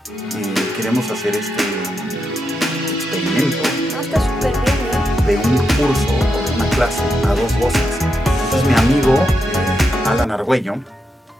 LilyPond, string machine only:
\new Staff \with { instrumentName = "String machine" } { \time 4/4 \key fis \minor \tempo 4 = 117 << { gis'1 | <e b'>1 | gis'1~ | gis'1 |
<fis' gis''>1 | } \\ { <a fis'>1 | <cis' e'>1 | <a fis'>1 | <b e'>1 |
cis''1 | } >> }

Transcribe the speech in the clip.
Eh, queremos hacer este mm, experimento. No, está súper bien, ¿eh? De un curso o de una clase a dos voces. Entonces mi amigo eh, Alan Argüello,